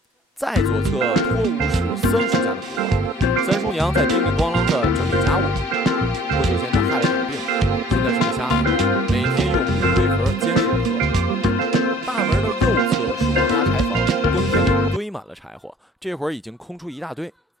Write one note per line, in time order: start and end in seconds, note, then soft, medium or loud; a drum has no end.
0.56 0.89 G1 medium
0.56 14.97 A#3 medium
0.56 0.77 C4 medium
0.56 14.97 C4 medium
0.56 14.97 F4 medium
0.56 0.77 F4 medium
0.56 9.94 G4 medium
0.56 0.78 A#4 medium
0.56 kick loud
0.56 closed hi-hat medium
0.72 muted clean electric guitar stroke soft
0.85 0.99 G3 medium
0.85 kick medium
0.85 closed hi-hat medium
1.01 1.35 A#3 medium
1.01 1.13 A#3 medium
1.01 1.35 C4 medium
1.01 1.35 F4 medium
1.01 1.36 A4 loud
1.15 1.32 C4 medium
1.15 1.32 F4 medium
1.15 1.32 A#4 medium
1.15 muted fingered electric bass stroke soft
1.15 snare loud
1.15 closed hi-hat medium
1.31 1.41 A#1 loud
1.44 1.58 A#3 medium
1.44 closed hi-hat medium
1.59 1.70 D2 medium
1.59 1.94 A#3 medium
1.59 1.94 C4 medium
1.59 1.94 F4 medium
1.59 1.94 A4 medium
1.59 snare soft
1.74 1.85 F2 loud
1.74 muted clean electric guitar stroke soft
1.74 kick medium
1.74 closed hi-hat loud
1.90 2.02 G3 medium
2.03 2.15 G2 medium
2.03 2.17 A#3 medium
2.03 2.20 C4 medium
2.03 2.21 F4 medium
2.03 2.21 A#4 medium
2.03 kick medium
2.03 closed hi-hat medium
2.19 2.53 A#3 medium
2.19 2.53 C4 medium
2.19 2.53 F4 medium
2.19 2.53 A#4 medium
2.19 snare soft
2.32 2.46 A#3 medium
2.32 2.49 C4 medium
2.32 2.50 F4 medium
2.32 2.50 C5 medium
2.32 snare loud
2.32 closed hi-hat loud
2.62 muted clean electric guitar stroke soft
2.62 open hi-hat medium
2.77 2.90 G3 medium
2.77 3.11 A#3 medium
2.77 3.12 C4 medium
2.77 3.12 F4 medium
2.77 3.12 A4 loud
2.92 3.03 G1 loud
2.92 kick loud
2.92 closed hi-hat medium
3.21 3.32 A#1 medium
3.21 3.38 C4 medium
3.21 3.38 F4 medium
3.21 3.39 C5 medium
3.21 kick medium
3.21 closed hi-hat medium
3.36 3.70 A#3 medium
3.36 3.70 C4 medium
3.36 3.71 F4 medium
3.36 3.71 G4 loud
3.36 snare soft
3.51 snare loud
3.51 closed hi-hat medium
3.66 muted fingered electric bass stroke soft
3.80 4.01 D2 medium
3.80 closed hi-hat medium
3.95 4.29 A#3 medium
3.95 4.29 C4 medium
3.95 4.08 C4 medium
3.95 4.29 F4 medium
3.95 4.09 F4 medium
3.95 4.10 C5 medium
3.95 4.30 C5 loud
3.95 snare soft
4.09 4.30 C4 medium
4.09 4.30 F4 medium
4.09 4.31 A#4 medium
4.09 muted fingered electric bass stroke soft
4.09 closed hi-hat loud
4.26 4.35 G1 medium
4.39 kick loud
4.39 closed hi-hat medium
4.54 4.65 A#1 medium
4.54 4.88 A#3 medium
4.54 4.88 C4 medium
4.54 4.88 F4 medium
4.54 4.88 A#4 medium
4.54 snare soft
4.68 snare loud
4.68 closed hi-hat loud
4.83 4.94 D2 medium
4.83 5.04 C4 medium
4.83 5.03 F4 medium
4.83 5.03 A#4 medium
4.83 kick medium
4.97 5.09 F1 medium
4.97 open hi-hat medium
5.12 5.23 F#1 loud
5.12 5.47 A#3 loud
5.12 5.47 C4 medium
5.12 5.25 C4 soft
5.12 5.47 F4 medium
5.12 5.25 F4 medium
5.12 5.24 A#4 medium
5.12 5.47 C5 loud
5.27 5.60 G1 loud
5.27 5.43 C4 medium
5.27 5.44 F4 medium
5.27 5.44 A#4 medium
5.27 kick loud
5.27 closed hi-hat medium
5.56 kick medium
5.56 closed hi-hat medium
5.71 6.05 A#3 medium
5.71 6.06 C4 medium
5.71 6.06 F4 medium
5.71 6.06 A4 medium
5.71 snare soft
5.86 6.02 C4 medium
5.86 6.02 F4 medium
5.86 6.03 A#4 medium
5.86 muted fingered electric bass stroke soft
5.86 snare loud
5.86 closed hi-hat medium
6.01 6.11 A#1 medium
6.14 closed hi-hat medium
6.29 6.41 D2 medium
6.29 6.64 A#3 medium
6.29 6.64 C4 medium
6.29 6.64 F4 medium
6.29 6.64 A4 medium
6.29 snare soft
6.44 6.56 F2 medium
6.44 kick medium
6.44 closed hi-hat loud
6.73 6.86 G2 loud
6.73 6.94 C4 medium
6.73 6.95 F4 medium
6.73 6.95 A#4 medium
6.73 kick medium
6.73 closed hi-hat medium
6.89 7.23 A#3 medium
6.89 7.23 C4 medium
6.89 7.23 F4 medium
6.89 7.23 A#4 medium
6.89 snare soft
7.02 7.20 C4 medium
7.02 7.20 F4 medium
7.02 7.20 C5 medium
7.02 snare loud
7.02 closed hi-hat loud
7.32 open hi-hat medium
7.48 7.82 A#3 medium
7.48 7.82 C4 medium
7.48 7.82 F4 medium
7.48 7.82 A4 loud
7.61 7.73 G1 medium
7.61 kick loud
7.61 closed hi-hat medium
7.78 muted clean electric guitar stroke soft
7.91 8.03 A#1 medium
7.91 8.05 G3 medium
7.91 8.08 C4 medium
7.91 8.08 F4 loud
7.91 8.09 C5 medium
7.91 kick medium
7.91 closed hi-hat medium
8.06 8.41 A#3 medium
8.06 8.19 A#3 medium
8.06 8.41 C4 medium
8.06 8.41 F4 medium
8.06 8.41 A4 loud
8.06 snare soft
8.21 8.31 F4 loud
8.21 snare loud
8.21 closed hi-hat medium
8.37 muted fingered electric bass stroke soft
8.50 8.72 D2 medium
8.50 8.64 A#3 medium
8.50 8.60 F4 medium
8.50 closed hi-hat medium
8.65 8.99 A#3 medium
8.65 9.00 C4 medium
8.65 8.78 C4 medium
8.65 9.00 F4 medium
8.65 8.79 F4 medium
8.65 8.80 C5 medium
8.65 9.00 C5 medium
8.65 snare soft
8.79 8.91 G2 loud
8.79 8.96 C4 medium
8.79 8.96 F4 medium
8.79 8.96 A#4 loud
8.79 muted clean electric guitar stroke soft
8.79 closed hi-hat loud
8.96 9.07 G3 medium
9.08 9.21 G2 loud
9.08 9.23 A#3 medium
9.08 kick medium
9.08 closed hi-hat medium
9.24 9.35 C3 medium
9.24 9.58 A#3 medium
9.24 9.58 C4 medium
9.24 9.59 F4 medium
9.24 9.59 A4 medium
9.24 snare soft
9.37 9.50 D2 medium
9.37 muted clean electric guitar stroke soft
9.37 snare loud
9.37 closed hi-hat loud
9.54 9.69 C4 medium
9.54 9.69 F4 medium
9.54 9.69 A#4 medium
9.54 kick medium
9.67 9.80 F1 medium
9.67 9.82 G3 medium
9.67 open hi-hat medium
9.82 9.94 F#1 medium
9.82 9.96 F3 medium
9.82 10.17 A#3 medium
9.82 10.17 C4 medium
9.82 9.95 C4 medium
9.82 10.17 F4 medium
9.82 9.95 F4 soft
9.82 10.17 A4 loud
9.82 9.95 A#4 medium
9.96 10.30 G1 loud
9.96 10.13 C4 medium
9.96 10.14 F4 medium
9.96 10.14 A#4 medium
9.96 14.97 C5 medium
9.96 kick loud
9.96 closed hi-hat medium
10.13 muted clean electric guitar stroke soft
10.26 10.40 G3 medium
10.26 kick medium
10.26 closed hi-hat medium
10.41 10.76 A#3 medium
10.41 10.54 A#3 medium
10.41 10.76 C4 medium
10.41 10.76 F4 medium
10.41 10.76 C5 loud
10.41 snare soft
10.56 10.76 C4 medium
10.56 10.77 F4 medium
10.56 10.77 A#4 loud
10.56 muted fingered electric bass stroke soft
10.56 snare loud
10.56 closed hi-hat medium
10.72 10.82 A#1 medium
10.85 10.99 A#3 medium
10.85 closed hi-hat medium
11.00 11.11 D2 medium
11.00 11.34 A#3 medium
11.00 11.34 C4 medium
11.00 11.34 F4 medium
11.00 11.35 G4 loud
11.00 snare soft
11.14 11.26 F2 loud
11.14 muted clean electric guitar stroke soft
11.14 kick loud
11.14 closed hi-hat loud
11.30 11.42 G3 medium
11.44 11.56 G2 loud
11.44 11.57 A#3 medium
11.44 11.61 C4 medium
11.44 11.61 F4 medium
11.44 11.61 A#4 loud
11.44 kick loud
11.44 closed hi-hat medium
11.59 11.93 A#3 medium
11.59 11.93 C4 medium
11.59 11.93 F4 medium
11.59 11.94 A4 medium
11.59 snare soft
11.73 11.87 A#3 medium
11.73 11.90 C4 medium
11.73 11.90 F4 medium
11.73 11.91 C5 medium
11.73 snare loud
11.73 closed hi-hat loud
12.03 muted clean electric guitar stroke soft
12.03 open hi-hat medium
12.17 12.30 G3 medium
12.17 12.52 A#3 medium
12.17 12.52 C4 medium
12.17 12.52 F4 medium
12.17 12.52 G4 loud
12.32 12.44 G1 loud
12.32 kick loud
12.32 closed hi-hat medium
12.48 muted clean electric guitar stroke soft
12.61 12.73 A#1 loud
12.61 12.75 G3 medium
12.61 12.78 C4 medium
12.61 12.78 F4 medium
12.61 12.79 C5 loud
12.61 kick medium
12.61 closed hi-hat medium
12.77 13.11 A#3 medium
12.77 12.89 A#3 medium
12.77 13.11 C4 medium
12.77 13.11 F4 medium
12.77 13.11 A#4 loud
12.77 snare soft
12.92 snare loud
12.92 closed hi-hat medium
13.07 muted fingered electric bass stroke soft
13.20 13.42 D2 medium
13.20 13.34 A#3 medium
13.20 open hi-hat medium
13.35 13.70 A#3 medium
13.35 13.70 C4 medium
13.35 13.48 C4 medium
13.35 13.70 F4 medium
13.35 13.49 F4 medium
13.35 13.70 A#4 medium
13.35 13.51 C5 medium
13.35 snare soft
13.49 13.70 C4 medium
13.49 13.71 F4 medium
13.49 13.71 A#4 medium
13.49 muted fingered electric bass stroke soft
13.49 muted clean electric guitar stroke soft
13.49 closed hi-hat loud
13.66 13.76 G1 medium
13.66 13.78 G3 medium
13.79 13.93 A#3 medium
13.79 kick medium
13.79 closed hi-hat medium
13.95 14.05 A#1 medium
13.95 14.29 A#3 medium
13.95 14.29 C4 medium
13.95 14.29 F4 medium
13.95 14.29 A#4 loud
13.95 snare soft
14.07 muted clean electric guitar stroke soft
14.07 snare loud
14.07 closed hi-hat loud
14.24 14.35 D2 medium
14.24 14.40 C4 medium
14.24 14.39 F4 medium
14.24 14.39 A#4 medium
14.24 kick medium
14.37 14.49 F1 medium
14.37 14.51 G3 medium
14.37 open hi-hat medium
14.53 14.64 F#1 loud
14.53 14.65 F3 medium
14.53 14.88 A#3 loud
14.53 14.88 C4 medium
14.53 14.65 C4 medium
14.53 14.65 F4 medium
14.53 14.88 F4 medium
14.53 14.88 A4 loud
14.53 14.65 A#4 medium
14.67 14.97 G1 medium
14.67 14.83 C4 medium
14.67 14.84 F4 medium
14.67 14.84 A#4 medium
14.67 kick loud
14.67 closed hi-hat medium
14.83 muted clean electric guitar stroke medium